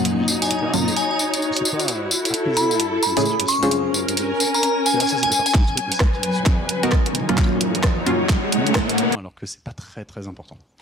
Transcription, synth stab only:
X:1
M:4/4
L:1/16
Q:"Swing 16ths" 1/4=131
K:G#dor
V:1 name="Synth stab"
[F,A,CE]6 [F,A,CE] z8 z | z8 z3 [=A,C=EG] z3 [C^EG^B]- | [CEG^B]6 z8 z2 | z8 z3 [B,DFA] z3 [F,A,CE]- |
[F,A,CE]6 [F,A,CE] z8 z |]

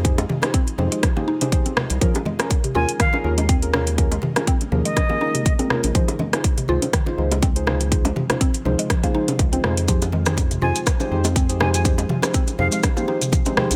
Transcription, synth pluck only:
X:1
M:4/4
L:1/16
Q:"Swing 16ths" 1/4=122
K:Fm
V:1 name="Synth pluck" clef=bass
z A, C, z C z F, A, F, B, E C, z C z2 | F, z A, z2 C, F z E, z2 A, C z3 | z A, C, z C z F, A, F, B, E C, z C z2 | F, z A, z2 C, F z E, z2 A, C z3 |
z A, C, z C z F, A, F, B, E C, z C z2 | F, z A, E, z C, F z4 A, C z3 | z A, C, z C z F, A, F, B, E C, z C z2 |]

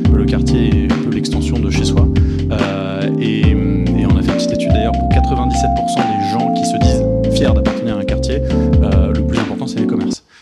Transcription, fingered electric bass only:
X:1
M:4/4
L:1/16
Q:"Swing 16ths" 1/4=71
K:Bb
V:1 name="Fingered electric bass" clef=bass
C,,3 D,, z2 D,,2 F,,,4 z4 | B,,,3 C,, z2 C,,4- C,, z4 z | A,,,3 C,, z2 C,,2 D,,4 z4 |]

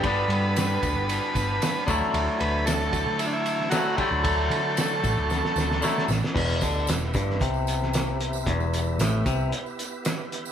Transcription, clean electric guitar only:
X:1
M:4/4
L:1/8
Q:1/4=114
K:Em
V:1 name="Clean electric guitar" clef=bass
[G,,D,G,B,D]6- [G,,D,G,B,D] [D,F,A,E]- | [D,F,A,E]6 [D,F,A,E] [D,F,A,E]- | [D,F,A,E]6 [D,F,A,E] z | E,, D, E,, G,, C,4 |
E,,2 A,, C, z4 |]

